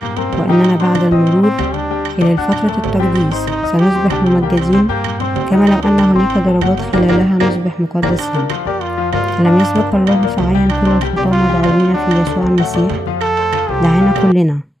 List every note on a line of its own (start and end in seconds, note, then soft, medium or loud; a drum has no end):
0.00 0.29 G2 medium
0.00 0.19 A#3 medium
0.00 0.12 G4 medium
0.00 0.12 G5 medium
0.00 0.12 G6 medium
0.00 high conga soft
0.00 low conga medium
0.00 high timbale loud
0.00 claves medium
0.17 0.43 A#3 medium
0.17 0.48 C4 medium
0.17 0.43 A#4 medium
0.17 0.43 A#5 medium
0.17 high conga soft
0.17 low conga medium
0.17 high timbale medium
0.33 1.06 A2 medium
0.33 high conga medium
0.33 high timbale medium
0.33 low timbale medium
0.48 0.75 G3 medium
0.48 0.72 D#4 loud
0.48 0.75 G4 medium
0.48 0.75 G5 medium
0.48 high conga medium
0.64 high conga soft
0.64 high timbale medium
0.64 claves medium
0.72 0.82 D#4 medium
0.80 1.06 C4 medium
0.80 1.11 D4 medium
0.80 1.06 C5 medium
0.80 1.06 C6 medium
0.80 high conga soft
0.80 high timbale medium
0.95 high conga medium
0.95 high timbale medium
0.95 low timbale medium
0.95 claves medium
1.11 1.55 A2 medium
1.11 1.41 C4 medium
1.11 1.37 D#4 medium
1.11 1.37 D#5 medium
1.11 1.38 D#6 medium
1.27 high conga soft
1.27 high timbale medium
1.43 1.56 C4 medium
1.43 1.76 C4 loud
1.43 1.56 C5 medium
1.43 1.56 C6 medium
1.43 high conga soft
1.58 2.32 D2 medium
1.58 1.85 G3 medium
1.58 1.85 G4 medium
1.58 1.85 G5 medium
1.58 high conga medium
1.58 high timbale medium
1.58 low timbale medium
1.58 claves medium
1.74 2.10 D4 loud
1.74 high conga medium
1.74 high timbale medium
1.90 2.16 G3 medium
1.90 2.16 G4 medium
1.90 2.16 G5 medium
1.90 high conga soft
2.05 high conga soft
2.05 high timbale medium
2.05 claves medium
2.21 2.34 D4 medium
2.21 2.34 D5 medium
2.21 2.35 D6 medium
2.21 high conga medium
2.21 high timbale medium
2.21 low timbale medium
2.37 2.81 D2 medium
2.37 2.71 D4 medium
2.37 2.63 F#4 medium
2.37 2.63 F#5 medium
2.37 2.63 F#6 medium
2.37 high conga soft
2.52 high conga soft
2.52 low conga medium
2.52 high timbale medium
2.52 claves medium
2.68 2.94 A3 medium
2.68 3.00 A3 medium
2.68 2.94 A4 medium
2.68 2.95 A5 medium
2.68 high conga soft
2.68 low conga medium
2.68 high timbale medium
2.84 3.57 G#1 medium
2.84 high conga medium
2.84 high timbale medium
2.84 low timbale medium
2.99 3.25 G3 medium
2.99 3.33 C4 medium
2.99 3.26 G4 medium
2.99 3.26 G5 medium
3.15 high conga soft
3.15 high timbale medium
3.15 claves medium
3.31 3.57 C4 medium
3.31 3.47 D#4 medium
3.31 3.57 C5 medium
3.31 3.58 C6 medium
3.31 high conga soft
3.31 high timbale medium
3.47 3.77 D#4 loud
3.47 high conga medium
3.47 high timbale medium
3.47 low timbale medium
3.47 claves medium
3.63 4.07 D#2 medium
3.63 3.89 D#4 medium
3.63 3.89 D#5 medium
3.63 3.89 D#6 medium
3.79 4.08 G4 loud
3.79 high conga soft
3.79 high timbale medium
3.95 4.08 C4 medium
3.95 4.08 C5 medium
3.95 4.08 C6 medium
3.95 high conga soft
4.10 4.83 C2 medium
4.10 4.37 G3 medium
4.10 4.28 D4 medium
4.10 4.37 G4 medium
4.10 4.37 G5 medium
4.10 high conga medium
4.10 high timbale medium
4.10 low timbale medium
4.10 claves medium
4.26 4.45 C4 medium
4.26 high timbale medium
4.42 4.68 G3 medium
4.42 4.58 A#3 loud
4.42 4.68 G4 medium
4.42 4.68 G5 medium
4.42 high conga soft
4.57 4.73 C4 medium
4.57 high conga soft
4.57 high timbale medium
4.57 claves medium
4.73 4.86 C4 medium
4.73 4.81 C4 medium
4.73 4.86 C5 medium
4.73 4.87 C6 medium
4.73 high conga medium
4.73 high timbale medium
4.73 low timbale medium
4.89 5.33 G2 medium
4.89 5.21 A#3 loud
4.89 5.15 G4 medium
4.89 5.15 G5 medium
4.89 5.15 G6 medium
4.89 high conga soft
5.04 high conga soft
5.04 low conga medium
5.04 high timbale loud
5.04 claves medium
5.20 5.53 C4 loud
5.20 5.46 C4 medium
5.20 5.46 C5 medium
5.20 5.47 C6 medium
5.20 high conga soft
5.20 low conga medium
5.20 high timbale medium
5.35 6.09 D2 medium
5.35 high conga medium
5.35 high timbale medium
5.35 low timbale medium
5.51 5.78 F#3 medium
5.51 5.67 D#4 medium
5.51 5.78 F#4 medium
5.51 5.78 F#5 medium
5.51 high conga medium
5.67 5.82 D#4 loud
5.67 high conga soft
5.67 high timbale medium
5.67 claves medium
5.82 6.09 A3 medium
5.82 6.12 D4 loud
5.82 6.09 A4 medium
5.82 6.10 A5 medium
5.82 high conga soft
5.82 high timbale medium
5.98 high conga medium
5.98 high timbale medium
5.98 low timbale medium
5.98 claves medium
6.14 6.58 A1 medium
6.14 6.48 C4 loud
6.14 6.41 C4 medium
6.14 6.41 C5 medium
6.14 6.41 C6 medium
6.30 high conga soft
6.30 high timbale medium
6.46 6.60 A3 medium
6.46 6.60 A4 medium
6.46 6.60 A5 medium
6.46 high conga soft
6.61 6.91 G1 medium
6.61 6.88 F#3 medium
6.61 6.88 F#4 medium
6.61 6.88 F#5 medium
6.61 high conga medium
6.61 high timbale medium
6.61 low timbale medium
6.61 claves medium
6.77 6.92 A#3 medium
6.77 high conga medium
6.77 high timbale medium
6.93 7.05 G1 medium
6.93 7.01 A#3 medium
6.93 7.04 G4 medium
6.93 7.03 A#4 medium
6.93 7.03 D5 medium
6.93 high conga medium
6.93 high timbale loud
6.93 claves medium
7.08 7.20 G1 medium
7.08 7.17 A#3 medium
7.08 7.19 G4 loud
7.08 7.19 A#4 medium
7.08 7.19 D5 medium
7.08 high conga medium
7.08 high timbale loud
7.08 claves medium
7.40 7.52 G1 loud
7.40 7.48 A#3 loud
7.40 7.51 G4 loud
7.40 7.51 A#4 loud
7.40 7.50 D5 loud
7.40 high conga medium
7.40 high timbale medium
7.40 claves medium
8.03 8.15 G1 medium
8.03 8.10 A#3 medium
8.03 8.14 G4 medium
8.03 8.13 A#4 medium
8.03 8.13 D5 medium
8.03 high conga medium
8.03 high timbale medium
8.03 claves loud
8.19 8.48 D4 loud
8.19 high conga soft
8.19 high timbale loud
8.19 claves medium
8.34 8.48 A#3 medium
8.34 8.48 A#4 medium
8.34 8.48 D5 medium
8.34 high conga soft
8.34 high timbale medium
8.50 8.63 F3 medium
8.50 8.63 F4 medium
8.50 8.64 F5 medium
8.50 high conga medium
8.50 high timbale loud
8.50 low timbale medium
8.50 claves medium
8.65 9.10 F2 medium
8.65 8.92 A#3 medium
8.65 8.83 G4 loud
8.65 8.92 A#4 medium
8.65 8.92 D5 medium
8.81 9.12 F4 loud
8.81 high conga soft
8.81 high timbale medium
8.97 9.10 F3 medium
8.97 9.11 F4 medium
8.97 9.11 F5 medium
8.97 high conga soft
9.13 9.86 G2 medium
9.13 9.39 A#3 medium
9.13 9.42 F4 loud
9.13 9.39 A#4 medium
9.13 9.40 D5 medium
9.13 high conga medium
9.13 high timbale medium
9.13 low timbale medium
9.13 claves medium
9.28 high timbale medium
9.44 9.71 F3 medium
9.44 9.88 D4 loud
9.44 9.71 F4 medium
9.44 9.71 F5 medium
9.44 high conga soft
9.60 high conga soft
9.60 high timbale medium
9.60 claves medium
9.76 10.02 A#3 medium
9.76 10.02 A#4 medium
9.76 10.03 D5 medium
9.76 high conga loud
9.76 high timbale medium
9.76 low timbale medium
9.91 10.35 D2 medium
9.91 10.09 C4 medium
9.91 high conga soft
10.07 10.21 F3 medium
10.07 10.39 A#3 medium
10.07 10.21 F4 medium
10.07 10.21 F5 medium
10.07 high conga soft
10.07 low conga medium
10.07 high timbale loud
10.07 claves medium
10.23 10.49 A#3 medium
10.23 10.49 A#4 medium
10.23 10.50 D5 medium
10.23 high conga soft
10.23 low conga medium
10.23 high timbale medium
10.38 11.12 C2 loud
10.38 high conga medium
10.38 high timbale medium
10.38 low timbale medium
10.54 10.80 G3 medium
10.54 10.80 G4 medium
10.54 10.81 G5 medium
10.54 high conga medium
10.70 11.00 D4 loud
10.70 high conga soft
10.70 high timbale medium
10.70 claves medium
10.85 10.99 C4 medium
10.85 10.99 C5 medium
10.85 10.99 D5 medium
10.85 high conga soft
10.85 high timbale medium
11.01 11.15 G3 medium
11.01 11.15 G4 medium
11.01 11.15 G5 medium
11.01 high conga medium
11.01 high timbale medium
11.01 low timbale medium
11.01 claves medium
11.16 11.61 C2 medium
11.16 11.43 C4 medium
11.16 11.24 G4 loud
11.16 11.43 C5 medium
11.16 11.43 D5 medium
11.32 11.62 F4 loud
11.32 high conga soft
11.32 high timbale medium
11.48 11.62 G3 medium
11.48 11.62 G4 medium
11.48 11.62 G5 medium
11.48 high conga soft
11.63 12.37 D2 medium
11.63 11.90 C4 medium
11.63 11.93 F4 loud
11.63 11.90 C5 medium
11.63 11.90 D5 medium
11.63 high conga medium
11.63 high timbale medium
11.63 low timbale medium
11.63 claves medium
11.80 high timbale medium
11.94 12.21 F#3 medium
11.94 12.44 D4 loud
11.94 12.22 F#4 medium
11.94 12.22 F#5 medium
11.94 high conga soft
12.11 high conga soft
12.11 high timbale medium
12.11 claves medium
12.27 12.53 A3 medium
12.27 12.53 A4 medium
12.27 12.53 D5 medium
12.27 high conga loud
12.27 high timbale medium
12.27 low timbale medium
12.42 12.87 D2 medium
12.42 12.58 C4 medium
12.42 high conga soft
12.58 12.72 F#3 medium
12.58 12.88 A3 medium
12.58 12.72 F#4 medium
12.58 12.72 F#5 medium
12.58 high conga soft
12.58 low conga medium
12.58 high timbale medium
12.58 claves medium
12.74 13.01 A3 medium
12.74 13.01 A4 medium
12.74 13.01 D5 medium
12.74 high conga soft
12.74 low conga medium
12.74 high timbale medium
12.89 13.63 F2 medium
12.89 high conga medium
12.89 high timbale medium
12.89 low timbale medium
13.06 13.32 F3 medium
13.06 13.32 F4 medium
13.06 13.32 F5 medium
13.06 high conga medium
13.21 13.71 A4 loud
13.21 high conga soft
13.21 high timbale medium
13.21 claves medium
13.37 13.51 A3 medium
13.37 13.51 A4 medium
13.37 13.51 C5 medium
13.37 high conga soft
13.37 high timbale medium
13.53 13.66 F3 medium
13.53 13.66 F4 medium
13.53 13.67 F5 medium
13.53 high conga loud
13.53 high timbale loud
13.53 low timbale medium
13.53 claves medium
13.68 14.12 C2 medium
13.68 13.95 A3 medium
13.68 14.32 G4 loud
13.68 13.95 A4 medium
13.68 13.95 C5 medium
13.84 high conga soft
13.84 high timbale medium
14.00 14.13 F3 medium
14.00 14.13 F4 medium
14.00 14.14 F5 medium
14.00 high conga soft
14.16 14.32 A#1 medium
14.16 14.32 A3 medium
14.16 14.32 A4 medium
14.16 14.32 C5 medium
14.16 high conga medium
14.16 high timbale medium
14.16 low timbale medium
14.16 claves medium